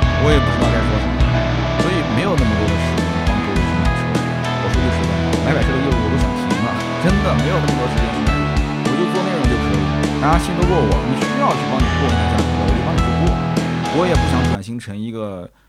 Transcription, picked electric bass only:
0.02 0.57 E1 loud
0.61 1.16 B1 loud
1.20 2.34 B1 medium
2.39 2.65 E2 medium
2.67 3.52 E2 medium
3.56 3.82 E2 medium
4.74 5.00 E2 medium
5.03 5.87 E2 medium
5.92 6.18 E2 medium
7.09 7.36 D2 medium
7.38 8.23 D2 medium
8.27 8.53 D2 loud
9.45 9.71 D2 medium
9.74 10.58 D2 medium
10.63 10.89 D2 medium
11.80 12.07 E2 medium
12.09 12.94 E2 medium
12.97 13.24 E2 medium
14.15 14.42 E2 loud
14.44 14.55 E2 medium

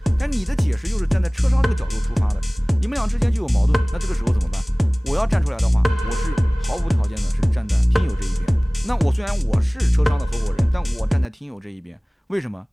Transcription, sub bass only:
0.06 0.39 D#1 loud
0.46 0.55 D#1 medium
0.85 1.18 D#1 medium
1.38 1.71 A#1 medium
1.78 2.10 D#1 medium
2.17 2.50 D#1 loud
2.57 2.65 D#1 medium
2.96 3.29 D#1 medium
3.48 3.81 A#1 medium
3.88 4.21 D#1 medium
4.27 4.60 D#1 loud
4.67 4.76 D#1 loud
5.06 5.39 D#1 medium
5.59 5.92 A#1 medium
5.99 6.31 D#1 loud
6.38 6.71 D#1 loud
6.78 6.86 D#1 medium
7.17 7.50 D#1 medium
7.69 8.02 A#1 medium
8.09 8.42 D#1 medium
8.48 8.81 D#1 loud
8.88 8.97 D#1 medium
9.27 9.60 D#1 medium
9.80 10.13 A#1 medium
10.20 10.52 D#1 medium
10.59 10.92 D#1 loud
10.99 11.07 D#1 medium

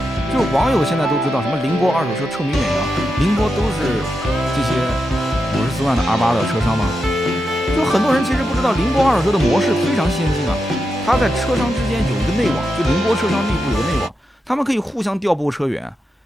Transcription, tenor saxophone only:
0.00 2.06 E4 loud
2.54 3.39 D4 loud
3.37 4.04 B3 loud
4.02 4.24 D4 loud
4.22 5.09 E4 loud
5.10 5.71 E4 loud
5.97 6.19 C4 loud
6.18 6.38 D4 loud
6.38 6.59 E4 medium
6.60 6.81 F4 loud
6.81 7.02 F4 loud
7.03 7.44 A4 loud
7.47 7.87 A4 loud
7.90 8.30 G4 loud
8.34 8.54 F4 loud
8.56 8.79 F4 loud
8.78 9.00 D4 loud
8.98 9.30 C4 medium
12.44 12.88 E4 loud
12.87 13.29 F4 loud
13.31 13.70 F4 loud
13.74 14.10 D4 loud

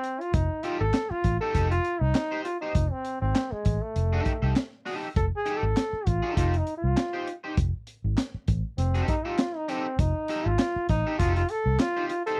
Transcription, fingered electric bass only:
0.34 0.47 F1 loud
0.81 0.91 G#1 medium
1.11 muted fingered electric bass stroke soft
1.24 1.37 A1 medium
1.55 1.78 F1 loud
2.01 2.12 C2 loud
2.75 2.88 F1 loud
3.22 3.32 G#1 medium
3.52 muted fingered electric bass stroke soft
3.66 3.79 A1 medium
3.96 4.19 F1 loud
4.42 4.53 C2 medium
5.16 5.29 F1 loud
5.63 5.73 G#1 medium
5.93 muted fingered electric bass stroke soft
6.07 6.20 A1 medium
6.37 6.60 F1 loud
6.84 6.94 C2 medium
7.57 7.70 F1 medium
8.04 8.15 G#1 medium
8.34 muted fingered electric bass stroke soft
8.48 8.61 A1 medium
8.78 9.01 F1 loud
9.99 10.12 F1 loud
10.46 10.56 G#1 medium
10.76 muted fingered electric bass stroke soft
10.89 11.02 A1 medium
11.19 11.42 F1 loud
11.66 11.76 C2 medium

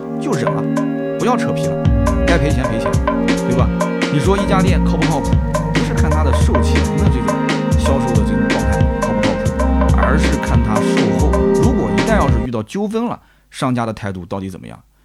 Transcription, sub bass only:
1.85 2.49 A#1 loud
2.50 3.36 F1 medium
3.51 3.58 F1 medium
4.24 4.45 F1 loud
4.46 4.69 G#1 medium
4.68 4.91 A#1 loud
4.89 5.13 G#1 medium
5.11 5.24 F1 medium
5.25 5.32 A#1 medium
5.33 5.97 G#1 loud
5.98 6.84 D#2 loud
6.98 7.06 D#2 medium
7.72 7.92 D#2 medium
7.94 8.17 D#1 medium
8.15 8.39 G#1 loud
8.37 8.61 D#1 medium
8.59 8.72 D#2 medium
8.73 8.80 G#1 medium
8.81 9.45 F1 loud
9.46 10.32 C2 medium
10.47 10.54 C2 medium
11.20 11.40 C2 medium
11.42 11.65 D#1 medium
11.63 11.87 F1 loud
11.85 12.08 D#1 medium
12.07 12.19 C2 loud
12.21 12.28 F1 medium
12.28 12.46 D#1 loud

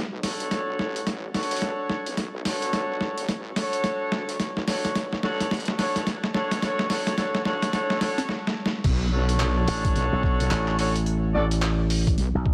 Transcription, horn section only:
0.23 1.05 D4 medium
0.23 1.05 F#4 medium
0.23 1.05 A4 medium
0.23 1.05 C#5 medium
1.34 2.16 D4 medium
1.34 2.16 F#4 medium
1.34 2.16 A4 medium
1.34 2.16 C#5 medium
2.45 3.27 D4 medium
2.45 3.27 F#4 medium
2.45 3.27 A4 medium
2.45 3.27 C#5 medium
3.56 4.38 D4 medium
3.56 4.38 F#4 medium
3.56 4.38 A4 medium
3.56 4.38 C#5 loud
4.68 4.94 D4 medium
4.68 4.94 F#4 medium
4.68 4.94 A4 medium
4.68 4.94 C#5 loud
5.23 5.49 D4 medium
5.23 5.49 F#4 medium
5.23 5.49 A4 medium
5.23 5.49 C#5 loud
5.79 6.05 D4 medium
5.79 6.05 F#4 medium
5.79 6.05 A4 medium
5.79 6.05 C#5 loud
6.34 6.60 D4 medium
6.34 6.60 F#4 medium
6.34 6.60 A4 medium
6.34 6.60 C#5 loud
6.62 6.88 D4 medium
6.62 6.88 F#4 medium
6.62 6.88 A4 medium
6.62 6.88 C#5 loud
6.90 7.16 D4 medium
6.90 7.16 F#4 medium
6.90 7.16 A4 medium
6.90 7.16 C#5 loud
7.18 7.44 D4 medium
7.18 7.44 F#4 medium
7.18 7.44 A4 medium
7.18 7.44 C#5 loud
7.45 7.71 D4 medium
7.45 7.71 F#4 medium
7.45 7.71 A4 medium
7.45 7.71 C#5 loud
7.73 7.99 D4 medium
7.73 7.99 F#4 medium
7.73 7.99 A4 medium
7.73 7.99 C#5 loud
8.01 8.27 D4 medium
8.01 8.27 F#4 medium
8.01 8.27 A4 medium
8.01 8.27 C#5 loud
9.12 10.76 D4 loud
9.12 10.76 F#4 medium
9.12 10.76 A4 medium
9.12 10.76 C#5 loud
10.79 10.94 D4 loud
10.79 10.94 F#4 medium
10.79 10.94 A4 medium
10.79 10.94 C#5 loud
11.34 11.44 D4 medium
11.34 11.44 F#4 medium
11.34 11.44 A4 medium
11.34 11.44 D5 loud

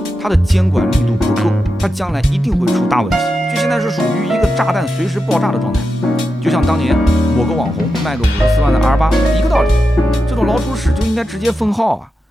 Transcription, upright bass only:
0.34 0.48 F2 medium
0.50 0.77 F#2 medium
0.78 0.92 G#2 medium
0.94 1.20 A#2 medium
1.21 1.37 G2 medium
1.37 1.65 G#2 medium
1.66 1.79 G2 loud
1.80 2.08 F#2 medium
2.09 2.23 A#2 medium
2.24 2.51 C#3 medium
2.52 2.69 F3 medium
2.69 2.86 F#3 medium
3.10 4.38 D#3 medium
4.43 5.70 C3 medium
5.75 6.58 B2 medium
6.62 7.03 F2 medium
7.06 8.33 D#2 medium
8.38 9.65 G#1 medium
9.69 10.82 A#1 medium
10.85 10.99 D2 medium
11.01 11.69 D#2 medium

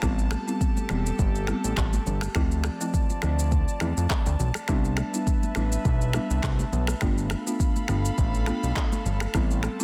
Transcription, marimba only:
0.02 0.44 G3 medium
0.02 0.44 B3 medium
0.02 0.44 C4 medium
0.02 0.44 E4 loud
0.47 0.65 G3 medium
0.47 0.65 B3 medium
0.47 0.65 C4 medium
0.47 0.65 E4 medium
0.90 1.09 G3 medium
0.90 1.09 B3 medium
0.90 1.09 C4 medium
0.90 1.09 E4 medium
1.48 1.67 G3 medium
1.48 1.67 B3 medium
1.48 1.67 C4 medium
1.48 1.68 E4 medium
2.35 2.77 F3 medium
2.35 2.77 A3 medium
2.35 2.77 C4 medium
2.35 2.77 E4 loud
2.81 2.98 F3 medium
2.81 2.98 A3 medium
2.81 2.98 C4 medium
2.81 2.98 E4 medium
3.23 3.42 F3 medium
3.23 3.42 A3 medium
3.23 3.42 C4 medium
3.23 3.42 E4 medium
3.81 4.00 F3 medium
3.81 4.00 A3 medium
3.81 4.00 C4 medium
3.81 4.01 E4 medium
4.68 5.10 G3 medium
4.68 5.10 B3 medium
4.68 5.10 D4 medium
4.68 5.10 E4 loud
5.13 5.31 G3 medium
5.13 5.31 B3 medium
5.13 5.31 D4 medium
5.13 5.31 E4 medium
5.56 5.75 G3 medium
5.56 5.75 B3 medium
5.56 5.75 D4 medium
5.56 5.75 E4 medium
6.14 6.33 G3 medium
6.14 6.33 B3 medium
6.14 6.33 D4 medium
6.14 6.34 E4 medium
7.01 7.43 A3 medium
7.01 7.43 B3 medium
7.01 7.43 D4 medium
7.01 7.43 F4 loud
7.47 7.64 A3 medium
7.47 7.64 B3 medium
7.47 7.64 D4 medium
7.47 7.64 F4 medium
7.89 8.08 A3 medium
7.89 8.08 B3 medium
7.89 8.08 D4 medium
7.89 8.08 F4 medium
8.47 8.66 A3 medium
8.47 8.66 B3 medium
8.47 8.67 D4 medium
8.47 8.67 F4 medium
9.34 9.76 G3 medium
9.34 9.76 B3 medium
9.34 9.76 C4 medium
9.34 9.76 E4 loud
9.79 9.84 G3 medium
9.79 9.84 B3 medium
9.79 9.84 C4 medium
9.79 9.84 E4 medium

